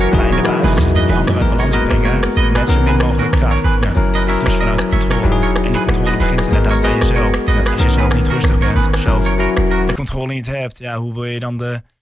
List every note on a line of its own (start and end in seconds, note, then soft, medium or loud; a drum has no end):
0.00 0.12 E3 medium
0.00 0.12 F#3 medium
0.00 0.12 C#4 medium
0.00 0.15 C#4 medium
0.00 0.14 E4 medium
0.00 1.38 F#4 loud
0.00 0.15 A#4 medium
0.00 0.08 A#4 medium
0.00 0.30 C#5 medium
0.00 0.07 C#5 medium
0.00 0.15 F#5 medium
0.00 0.16 G#5 medium
0.00 shaker medium
0.12 0.39 E1 loud
0.12 1.40 E3 medium
0.12 0.39 F#3 loud
0.12 1.40 G#3 medium
0.12 0.40 D#4 medium
0.12 0.40 E4 medium
0.12 0.40 G#4 loud
0.12 1.40 D#5 medium
0.12 kick loud
0.12 low conga medium
0.12 shaker medium
0.32 0.40 A#4 medium
0.32 0.39 C#5 medium
0.32 high conga medium
0.32 shaker medium
0.44 1.21 F#3 medium
0.44 1.21 D#4 medium
0.44 1.21 E4 medium
0.44 1.22 A#4 medium
0.44 finger snap medium
0.44 cross-stick medium
0.44 shaker medium
0.63 0.79 F#1 medium
0.63 0.72 G#4 medium
0.63 0.71 B4 medium
0.63 high conga medium
0.63 shaker medium
0.77 1.03 E2 loud
0.77 finger snap medium
0.77 kick medium
0.77 cross-stick loud
0.77 low conga medium
0.77 shaker medium
0.95 1.03 B4 medium
0.95 1.03 D#5 medium
0.95 mid tom medium
0.95 high conga medium
0.95 shaker medium
1.09 1.24 E1 medium
1.09 1.20 G#4 medium
1.09 1.19 B4 medium
1.09 open hi-hat medium
1.09 low conga medium
1.09 shaker medium
1.27 finger snap medium
1.27 cross-stick medium
1.27 mid tom loud
1.27 high conga medium
1.27 shaker medium
1.39 1.81 G#1 loud
1.39 1.66 G#3 medium
1.39 1.66 B3 medium
1.39 1.67 F#4 medium
1.39 1.67 A#4 medium
1.39 shaker medium
1.60 1.67 A#4 medium
1.60 1.67 C#5 medium
1.60 shaker soft
1.71 2.68 G#3 medium
1.71 1.80 A#3 medium
1.71 2.69 F#4 medium
1.71 2.68 A#4 medium
1.71 1.83 B4 medium
1.71 1.83 D#5 medium
1.71 shaker medium
1.79 2.67 B3 medium
1.90 2.28 F#1 medium
1.90 finger snap medium
1.90 cross-stick medium
1.90 shaker medium
2.05 2.15 A#4 medium
2.05 2.15 C#5 medium
2.05 shaker medium
2.23 finger snap medium
2.23 cross-stick loud
2.23 shaker medium
2.36 2.62 G#1 medium
2.36 2.47 B4 medium
2.36 2.46 D#5 medium
2.36 shaker medium
2.55 2.63 G#4 medium
2.55 2.62 B4 medium
2.55 finger snap medium
2.55 cross-stick medium
2.55 shaker medium
2.67 3.20 B1 loud
2.67 3.71 D#3 medium
2.67 3.71 B3 medium
2.67 3.72 C#4 medium
2.67 3.72 A#4 loud
2.67 shaker medium
2.87 2.95 G#4 medium
2.87 2.94 B4 medium
2.87 shaker medium
3.00 finger snap medium
3.00 cross-stick medium
3.00 shaker soft
3.18 3.27 F#4 medium
3.18 3.26 A#4 medium
3.18 shaker medium
3.32 3.58 A#1 medium
3.32 finger snap medium
3.32 cross-stick medium
3.32 shaker medium
3.51 3.58 A#4 medium
3.51 3.58 C#5 medium
3.51 shaker medium
3.64 3.90 G#1 medium
3.64 3.75 G#4 medium
3.64 3.74 B4 medium
3.64 shaker medium
3.83 finger snap medium
3.83 cross-stick medium
3.83 shaker medium
3.95 4.37 F#1 loud
3.95 4.21 F#3 medium
3.95 4.22 C#4 medium
3.95 4.22 E4 medium
3.95 4.23 A#4 medium
3.95 shaker medium
4.15 4.22 B4 medium
4.15 4.22 D#5 medium
4.15 shaker soft
4.27 5.22 F#3 medium
4.27 5.24 C#4 medium
4.27 5.23 E4 medium
4.27 5.25 A#4 medium
4.27 4.39 C#5 medium
4.27 4.38 E5 medium
4.27 shaker medium
4.46 4.83 E1 medium
4.46 finger snap medium
4.46 cross-stick medium
4.46 shaker medium
4.61 4.71 A#4 medium
4.61 4.70 D#5 medium
4.61 shaker medium
4.78 finger snap medium
4.78 cross-stick loud
4.78 shaker medium
4.92 5.18 F#1 medium
4.92 5.02 C#5 medium
4.92 5.02 E5 medium
4.92 shaker medium
5.11 5.18 A#4 medium
5.11 5.18 C#5 medium
5.11 finger snap medium
5.11 cross-stick medium
5.11 shaker medium
5.23 5.75 E1 loud
5.23 6.26 F#3 medium
5.23 6.27 D#4 medium
5.23 6.27 E4 medium
5.23 5.32 G4 medium
5.23 shaker medium
5.32 5.92 G#4 loud
5.42 5.50 A#4 medium
5.42 5.50 C#5 medium
5.42 shaker medium
5.56 finger snap medium
5.56 cross-stick medium
5.56 shaker medium
5.74 5.82 G#4 medium
5.74 5.82 B4 medium
5.74 shaker medium
5.88 6.13 E1 loud
5.88 6.05 F#5 medium
5.88 finger snap medium
5.88 cross-stick medium
5.88 shaker medium
6.06 6.14 B4 medium
6.06 6.19 D#5 medium
6.06 6.14 D#5 medium
6.06 shaker soft
6.20 6.45 D#1 medium
6.20 6.30 G#4 medium
6.20 6.37 B4 medium
6.20 6.30 B4 medium
6.20 shaker medium
6.38 6.69 G#4 medium
6.38 finger snap medium
6.38 cross-stick medium
6.38 shaker medium
6.50 6.92 G#1 loud
6.50 6.77 G#3 medium
6.50 6.77 B3 medium
6.50 6.78 F#4 medium
6.50 6.78 A#4 medium
6.50 shaker medium
6.70 6.78 A#4 medium
6.70 6.77 C#5 medium
6.70 shaker soft
6.82 7.79 G#3 medium
6.82 7.78 B3 medium
6.82 7.79 F#4 medium
6.82 7.80 G#4 medium
6.82 6.94 B4 medium
6.82 6.93 D#5 medium
6.82 shaker medium
7.01 7.38 F#1 medium
7.01 finger snap medium
7.01 cross-stick medium
7.01 shaker medium
7.16 7.26 A#4 medium
7.16 7.25 C#5 medium
7.16 shaker medium
7.34 finger snap medium
7.34 cross-stick loud
7.34 shaker medium
7.47 7.73 G#1 medium
7.47 7.58 B4 medium
7.47 7.57 D#5 medium
7.47 shaker medium
7.66 7.74 G#4 medium
7.66 7.73 B4 medium
7.66 finger snap medium
7.66 cross-stick medium
7.66 shaker medium
7.78 8.31 B1 loud
7.78 8.82 D#3 medium
7.78 8.82 B3 medium
7.78 8.83 C#4 medium
7.78 8.83 A#4 loud
7.78 shaker medium
7.98 8.06 G#4 medium
7.98 8.05 B4 medium
7.98 shaker medium
8.11 finger snap medium
8.11 cross-stick medium
8.11 shaker soft
8.29 8.38 F#4 medium
8.29 8.37 A#4 medium
8.29 shaker soft
8.43 8.69 A#1 loud
8.43 finger snap medium
8.43 cross-stick medium
8.43 shaker medium
8.62 8.70 A#4 medium
8.62 8.69 C#5 medium
8.62 shaker soft
8.75 9.01 G#1 medium
8.75 8.86 G#4 medium
8.75 8.85 B4 medium
8.75 shaker medium
8.93 finger snap medium
8.93 cross-stick medium
8.93 shaker medium
9.06 9.47 F#1 loud
9.06 9.32 F#3 medium
9.06 9.33 C#4 medium
9.06 9.33 E4 medium
9.06 9.34 A#4 medium
9.06 shaker medium
9.26 9.33 A#4 medium
9.26 9.33 C#5 medium
9.26 shaker soft
9.38 9.96 F#3 medium
9.38 9.96 C#4 medium
9.38 9.96 E4 medium
9.38 9.96 F#4 medium
9.38 9.50 F#4 medium
9.38 9.49 A#4 medium
9.38 shaker medium
9.57 9.94 E1 medium
9.57 finger snap medium
9.57 cross-stick medium
9.57 shaker medium
9.71 9.81 F#4 medium
9.71 9.81 A#4 medium
9.71 shaker medium
9.89 finger snap medium
9.89 cross-stick loud
9.89 shaker medium